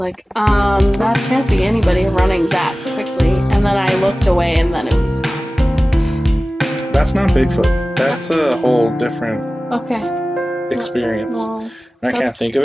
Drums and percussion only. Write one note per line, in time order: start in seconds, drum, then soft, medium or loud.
0.47 kick loud
0.47 closed hi-hat medium
0.80 kick loud
0.80 closed hi-hat medium
1.15 cross-stick loud
1.15 snare loud
1.15 closed hi-hat loud
1.49 kick medium
1.49 closed hi-hat medium
1.83 kick loud
1.83 closed hi-hat medium
2.18 kick loud
2.18 closed hi-hat medium
2.51 cross-stick medium
2.51 snare loud
2.51 closed hi-hat medium
2.87 closed hi-hat medium
3.06 closed hi-hat soft
3.20 kick loud
3.20 closed hi-hat medium
3.53 kick medium
3.53 closed hi-hat medium
3.88 cross-stick loud
3.88 snare loud
3.88 closed hi-hat loud
4.22 kick medium
4.22 closed hi-hat medium
4.56 kick loud
4.56 closed hi-hat loud
4.91 kick loud
4.91 closed hi-hat medium
5.24 cross-stick medium
5.24 snare loud
5.24 closed hi-hat medium
5.58 kick loud
5.58 closed hi-hat medium
5.78 kick loud
5.78 closed hi-hat medium
5.93 kick loud
5.93 closed hi-hat medium
6.26 kick loud
6.26 closed hi-hat medium
6.60 cross-stick loud
6.60 snare loud
6.60 closed hi-hat loud
6.94 kick medium
6.94 closed hi-hat medium
7.28 kick loud
7.28 closed hi-hat loud
7.64 kick medium
7.64 closed hi-hat medium
7.97 cross-stick medium
7.97 snare loud
7.97 closed hi-hat medium
8.32 closed hi-hat medium
8.52 closed hi-hat soft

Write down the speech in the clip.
like, um, that can't be anybody running that quickly. And then I looked away and then it was gone. So That's not Bigfoot. That's a whole different okay. Experience. Well, I can't think of